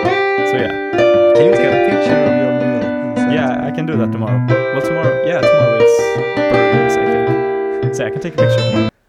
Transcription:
0, 0, Header, 1, 2, 480
1, 0, Start_track
1, 0, Tempo, 556586
1, 31, Time_signature, 4, 2, 24, 8
1, 7668, End_track
2, 0, Start_track
2, 0, Title_t, "Steel-string acoustic guitar"
2, 0, Program_c, 0, 25
2, 22, Note_on_c, 0, 43, 81
2, 42, Note_on_c, 0, 67, 101
2, 326, Note_on_c, 0, 62, 41
2, 470, Note_off_c, 0, 43, 0
2, 499, Note_off_c, 0, 67, 0
2, 504, Note_on_c, 0, 43, 74
2, 509, Note_on_c, 0, 67, 50
2, 801, Note_on_c, 0, 65, 49
2, 844, Note_off_c, 0, 67, 0
2, 848, Note_on_c, 0, 74, 105
2, 950, Note_off_c, 0, 43, 0
2, 981, Note_on_c, 0, 43, 66
2, 1159, Note_off_c, 0, 74, 0
2, 1163, Note_on_c, 0, 70, 73
2, 1310, Note_off_c, 0, 70, 0
2, 1314, Note_on_c, 0, 67, 68
2, 1429, Note_off_c, 0, 43, 0
2, 1461, Note_on_c, 0, 43, 66
2, 1469, Note_off_c, 0, 65, 0
2, 1482, Note_on_c, 0, 65, 68
2, 1637, Note_off_c, 0, 65, 0
2, 1638, Note_off_c, 0, 62, 0
2, 1649, Note_on_c, 0, 62, 83
2, 1771, Note_on_c, 0, 59, 44
2, 1794, Note_off_c, 0, 62, 0
2, 1804, Note_on_c, 0, 62, 94
2, 1909, Note_off_c, 0, 43, 0
2, 1932, Note_off_c, 0, 59, 0
2, 1945, Note_on_c, 0, 43, 69
2, 1950, Note_on_c, 0, 59, 51
2, 1952, Note_off_c, 0, 67, 0
2, 2234, Note_off_c, 0, 59, 0
2, 2244, Note_on_c, 0, 59, 44
2, 2391, Note_off_c, 0, 43, 0
2, 2421, Note_off_c, 0, 59, 0
2, 2425, Note_on_c, 0, 43, 73
2, 2431, Note_on_c, 0, 59, 46
2, 2718, Note_off_c, 0, 59, 0
2, 2728, Note_on_c, 0, 59, 50
2, 2871, Note_off_c, 0, 43, 0
2, 2907, Note_on_c, 0, 43, 65
2, 3237, Note_off_c, 0, 62, 0
2, 3351, Note_off_c, 0, 43, 0
2, 3384, Note_on_c, 0, 45, 53
2, 3680, Note_off_c, 0, 45, 0
2, 3683, Note_on_c, 0, 47, 47
2, 3850, Note_off_c, 0, 59, 0
2, 3866, Note_on_c, 0, 48, 74
2, 3870, Note_off_c, 0, 47, 0
2, 3876, Note_on_c, 0, 64, 49
2, 3882, Note_on_c, 0, 67, 49
2, 3889, Note_on_c, 0, 72, 51
2, 4165, Note_off_c, 0, 64, 0
2, 4168, Note_on_c, 0, 64, 39
2, 4311, Note_off_c, 0, 48, 0
2, 4338, Note_on_c, 0, 48, 67
2, 4343, Note_off_c, 0, 72, 0
2, 4346, Note_on_c, 0, 72, 51
2, 4644, Note_off_c, 0, 67, 0
2, 4648, Note_on_c, 0, 67, 45
2, 4677, Note_off_c, 0, 72, 0
2, 4680, Note_on_c, 0, 74, 104
2, 4787, Note_off_c, 0, 48, 0
2, 4826, Note_on_c, 0, 48, 73
2, 4997, Note_off_c, 0, 67, 0
2, 5000, Note_on_c, 0, 70, 83
2, 5155, Note_off_c, 0, 74, 0
2, 5162, Note_on_c, 0, 67, 77
2, 5271, Note_off_c, 0, 48, 0
2, 5305, Note_on_c, 0, 48, 59
2, 5316, Note_off_c, 0, 67, 0
2, 5331, Note_on_c, 0, 67, 71
2, 5475, Note_off_c, 0, 70, 0
2, 5489, Note_on_c, 0, 62, 95
2, 5609, Note_on_c, 0, 60, 37
2, 5627, Note_off_c, 0, 67, 0
2, 5637, Note_on_c, 0, 67, 96
2, 5750, Note_off_c, 0, 48, 0
2, 5769, Note_off_c, 0, 64, 0
2, 5770, Note_off_c, 0, 60, 0
2, 5796, Note_on_c, 0, 48, 74
2, 5799, Note_off_c, 0, 62, 0
2, 5800, Note_on_c, 0, 58, 49
2, 5809, Note_on_c, 0, 64, 47
2, 6081, Note_off_c, 0, 58, 0
2, 6091, Note_on_c, 0, 58, 38
2, 6236, Note_off_c, 0, 48, 0
2, 6262, Note_off_c, 0, 64, 0
2, 6268, Note_on_c, 0, 48, 66
2, 6274, Note_on_c, 0, 64, 44
2, 6711, Note_off_c, 0, 48, 0
2, 6748, Note_on_c, 0, 48, 75
2, 7072, Note_off_c, 0, 67, 0
2, 7191, Note_off_c, 0, 48, 0
2, 7227, Note_on_c, 0, 72, 87
2, 7232, Note_on_c, 0, 46, 57
2, 7396, Note_off_c, 0, 72, 0
2, 7396, Note_on_c, 0, 69, 90
2, 7519, Note_off_c, 0, 46, 0
2, 7522, Note_on_c, 0, 45, 54
2, 7542, Note_off_c, 0, 64, 0
2, 7553, Note_on_c, 0, 64, 76
2, 7668, Note_off_c, 0, 45, 0
2, 7668, Note_off_c, 0, 58, 0
2, 7668, Note_off_c, 0, 64, 0
2, 7668, Note_off_c, 0, 69, 0
2, 7668, End_track
0, 0, End_of_file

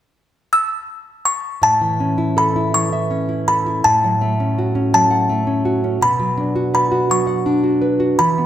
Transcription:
0, 0, Header, 1, 3, 480
1, 0, Start_track
1, 0, Key_signature, 3, "major"
1, 0, Tempo, 737101
1, 1054, Time_signature, 6, 3, 24, 8
1, 2503, Tempo, 725514
1, 5553, End_track
2, 0, Start_track
2, 0, Title_t, "Music box"
2, 0, Program_c, 0, 10
2, 344, Note_on_c, 0, 88, 91
2, 788, Note_off_c, 0, 88, 0
2, 817, Note_on_c, 0, 85, 80
2, 1062, Note_on_c, 0, 81, 80
2, 1065, Note_off_c, 0, 85, 0
2, 1549, Note_on_c, 0, 83, 76
2, 1561, Note_off_c, 0, 81, 0
2, 1656, Note_off_c, 0, 83, 0
2, 1786, Note_on_c, 0, 85, 77
2, 2239, Note_off_c, 0, 85, 0
2, 2265, Note_on_c, 0, 83, 76
2, 2503, Note_on_c, 0, 81, 80
2, 2511, Note_off_c, 0, 83, 0
2, 3221, Note_off_c, 0, 81, 0
2, 3229, Note_on_c, 0, 81, 78
2, 3946, Note_on_c, 0, 83, 86
2, 3961, Note_off_c, 0, 81, 0
2, 4416, Note_off_c, 0, 83, 0
2, 4424, Note_on_c, 0, 83, 68
2, 4664, Note_off_c, 0, 83, 0
2, 4664, Note_on_c, 0, 85, 76
2, 5377, Note_on_c, 0, 83, 75
2, 5405, Note_off_c, 0, 85, 0
2, 5553, Note_off_c, 0, 83, 0
2, 5553, End_track
3, 0, Start_track
3, 0, Title_t, "Nylon-string guitar"
3, 0, Program_c, 1, 24
3, 1053, Note_on_c, 1, 45, 54
3, 1180, Note_on_c, 1, 52, 41
3, 1302, Note_on_c, 1, 61, 47
3, 1419, Note_on_c, 1, 64, 48
3, 1542, Note_on_c, 1, 69, 48
3, 1659, Note_off_c, 1, 64, 0
3, 1666, Note_on_c, 1, 64, 45
3, 1781, Note_off_c, 1, 52, 0
3, 1789, Note_on_c, 1, 52, 55
3, 1903, Note_off_c, 1, 64, 0
3, 1906, Note_on_c, 1, 76, 41
3, 2014, Note_off_c, 1, 61, 0
3, 2022, Note_on_c, 1, 61, 44
3, 2141, Note_on_c, 1, 64, 44
3, 2259, Note_off_c, 1, 69, 0
3, 2267, Note_on_c, 1, 69, 51
3, 2378, Note_off_c, 1, 64, 0
3, 2386, Note_on_c, 1, 64, 46
3, 2476, Note_off_c, 1, 45, 0
3, 2483, Note_off_c, 1, 52, 0
3, 2486, Note_off_c, 1, 76, 0
3, 2487, Note_off_c, 1, 61, 0
3, 2497, Note_off_c, 1, 69, 0
3, 2501, Note_off_c, 1, 64, 0
3, 2505, Note_on_c, 1, 45, 56
3, 2631, Note_on_c, 1, 54, 44
3, 2749, Note_on_c, 1, 57, 49
3, 2871, Note_on_c, 1, 61, 48
3, 2993, Note_on_c, 1, 66, 50
3, 3096, Note_off_c, 1, 61, 0
3, 3103, Note_on_c, 1, 61, 48
3, 3218, Note_off_c, 1, 54, 0
3, 3226, Note_on_c, 1, 54, 57
3, 3339, Note_on_c, 1, 78, 45
3, 3454, Note_off_c, 1, 57, 0
3, 3462, Note_on_c, 1, 57, 49
3, 3571, Note_off_c, 1, 61, 0
3, 3579, Note_on_c, 1, 61, 45
3, 3692, Note_off_c, 1, 66, 0
3, 3700, Note_on_c, 1, 66, 52
3, 3816, Note_off_c, 1, 61, 0
3, 3824, Note_on_c, 1, 61, 49
3, 3911, Note_off_c, 1, 45, 0
3, 3917, Note_off_c, 1, 54, 0
3, 3917, Note_off_c, 1, 78, 0
3, 3923, Note_off_c, 1, 57, 0
3, 3930, Note_off_c, 1, 66, 0
3, 3936, Note_off_c, 1, 61, 0
3, 3938, Note_on_c, 1, 47, 57
3, 4058, Note_on_c, 1, 54, 46
3, 4177, Note_on_c, 1, 62, 49
3, 4297, Note_on_c, 1, 66, 47
3, 4418, Note_on_c, 1, 71, 51
3, 4527, Note_off_c, 1, 66, 0
3, 4535, Note_on_c, 1, 66, 47
3, 4647, Note_off_c, 1, 54, 0
3, 4655, Note_on_c, 1, 54, 53
3, 4767, Note_off_c, 1, 71, 0
3, 4770, Note_on_c, 1, 78, 43
3, 4887, Note_off_c, 1, 62, 0
3, 4895, Note_on_c, 1, 62, 45
3, 5004, Note_off_c, 1, 66, 0
3, 5012, Note_on_c, 1, 66, 44
3, 5130, Note_on_c, 1, 71, 46
3, 5243, Note_off_c, 1, 66, 0
3, 5251, Note_on_c, 1, 66, 45
3, 5351, Note_off_c, 1, 47, 0
3, 5357, Note_off_c, 1, 54, 0
3, 5358, Note_off_c, 1, 78, 0
3, 5364, Note_off_c, 1, 62, 0
3, 5368, Note_off_c, 1, 71, 0
3, 5372, Note_off_c, 1, 66, 0
3, 5379, Note_on_c, 1, 52, 53
3, 5503, Note_on_c, 1, 59, 42
3, 5553, Note_off_c, 1, 52, 0
3, 5553, Note_off_c, 1, 59, 0
3, 5553, End_track
0, 0, End_of_file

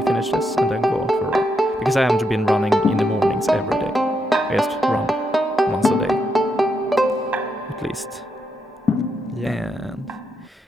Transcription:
0, 0, Header, 1, 3, 480
1, 0, Start_track
1, 0, Tempo, 764331
1, 841, Time_signature, 4, 2, 24, 8
1, 1315, Tempo, 750939
1, 4675, Tempo, 786370
1, 6582, End_track
2, 0, Start_track
2, 0, Title_t, "Shamisen"
2, 0, Program_c, 0, 106
2, 43, Note_on_c, 0, 67, 70
2, 190, Note_off_c, 0, 67, 0
2, 210, Note_on_c, 0, 69, 74
2, 355, Note_off_c, 0, 69, 0
2, 363, Note_on_c, 0, 67, 78
2, 512, Note_off_c, 0, 67, 0
2, 525, Note_on_c, 0, 67, 74
2, 672, Note_off_c, 0, 67, 0
2, 684, Note_on_c, 0, 69, 67
2, 831, Note_off_c, 0, 69, 0
2, 848, Note_on_c, 0, 67, 89
2, 992, Note_off_c, 0, 67, 0
2, 996, Note_on_c, 0, 69, 74
2, 1145, Note_off_c, 0, 69, 0
2, 1166, Note_on_c, 0, 67, 75
2, 1309, Note_off_c, 0, 67, 0
2, 1316, Note_on_c, 0, 69, 92
2, 1539, Note_off_c, 0, 69, 0
2, 1562, Note_on_c, 0, 67, 82
2, 1709, Note_off_c, 0, 67, 0
2, 1716, Note_on_c, 0, 69, 86
2, 1866, Note_off_c, 0, 69, 0
2, 1886, Note_on_c, 0, 67, 75
2, 2028, Note_off_c, 0, 67, 0
2, 2035, Note_on_c, 0, 67, 78
2, 2185, Note_off_c, 0, 67, 0
2, 2205, Note_on_c, 0, 63, 77
2, 2349, Note_off_c, 0, 63, 0
2, 2351, Note_on_c, 0, 62, 75
2, 2500, Note_off_c, 0, 62, 0
2, 2503, Note_on_c, 0, 60, 77
2, 2728, Note_off_c, 0, 60, 0
2, 2737, Note_on_c, 0, 63, 105
2, 2890, Note_off_c, 0, 63, 0
2, 2908, Note_on_c, 0, 62, 80
2, 3056, Note_off_c, 0, 62, 0
2, 3064, Note_on_c, 0, 60, 78
2, 3213, Note_off_c, 0, 60, 0
2, 3230, Note_on_c, 0, 62, 87
2, 3377, Note_off_c, 0, 62, 0
2, 3390, Note_on_c, 0, 63, 74
2, 3538, Note_off_c, 0, 63, 0
2, 3546, Note_on_c, 0, 67, 92
2, 3697, Note_off_c, 0, 67, 0
2, 3716, Note_on_c, 0, 69, 99
2, 3862, Note_off_c, 0, 69, 0
2, 3872, Note_on_c, 0, 67, 76
2, 4021, Note_off_c, 0, 67, 0
2, 4037, Note_on_c, 0, 69, 86
2, 4184, Note_off_c, 0, 69, 0
2, 4189, Note_on_c, 0, 67, 75
2, 4374, Note_off_c, 0, 67, 0
2, 4399, Note_on_c, 0, 74, 60
2, 4432, Note_off_c, 0, 74, 0
2, 4434, Note_on_c, 0, 72, 78
2, 6083, Note_off_c, 0, 72, 0
2, 6582, End_track
3, 0, Start_track
3, 0, Title_t, "Taiko and cinematic ensemble drums"
3, 833, Note_on_c, 9, 37, 48
3, 896, Note_off_c, 9, 37, 0
3, 1796, Note_on_c, 9, 48, 56
3, 1860, Note_off_c, 9, 48, 0
3, 2753, Note_on_c, 9, 37, 52
3, 2817, Note_off_c, 9, 37, 0
3, 3707, Note_on_c, 9, 48, 56
3, 3771, Note_off_c, 9, 48, 0
3, 4662, Note_on_c, 9, 37, 51
3, 4724, Note_off_c, 9, 37, 0
3, 5610, Note_on_c, 9, 48, 58
3, 5671, Note_off_c, 9, 48, 0
3, 6351, Note_on_c, 9, 37, 31
3, 6412, Note_off_c, 9, 37, 0
3, 6582, End_track
0, 0, End_of_file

